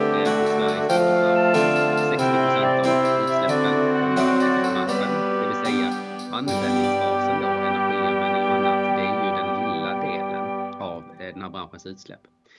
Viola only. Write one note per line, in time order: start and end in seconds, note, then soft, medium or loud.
0.00 0.25 A3 medium
0.25 0.89 A3 medium
0.90 2.16 A3 medium
2.18 2.82 C4 medium
2.85 3.48 C4 medium
3.50 4.85 C4 medium
4.88 6.19 B3 medium
6.48 10.68 B3 medium